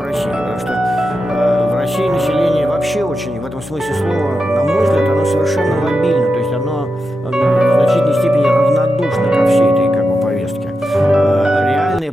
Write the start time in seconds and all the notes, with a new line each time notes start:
Already playing: D2 A2 F#3 A4
0.00 A3 D5
0.13 B1
0.19 F#3
0.24 B3
0.29 D4
0.33 E5
0.67 F#5
0.98 E5
1.10 B1
1.14 F#3
1.20 B3
1.24 D4
1.29 D5
1.94 C#5
2.07 D2
2.12 F#3
2.17 B3
2.22 D4
2.27 D5
3.80 A4
3.91 G2
3.95 G3
4.01 B3
4.06 D4
4.10 B4
4.40 D5
4.68 C#5
4.78 G2
4.83 G3
4.88 B3
4.92 D4
4.97 B4
5.57 A4
5.66 B2
5.71 G3
5.77 B3
5.81 D4
5.87 B4
7.32 C#5
7.41 B2
7.46 F#3
7.51 B3
7.56 F#4
7.61 D5
7.88 E5
8.17 D5
8.44 C#5
9.02 B4
9.12 A2
9.17 F#3
9.22 C#4
9.26 F#4
9.32 C#5
10.82 D5
10.94 G2
10.99 D3
11.03 B3
11.09 G4
11.14 E5
11.45 F#5
11.78 E5
11.92 G#2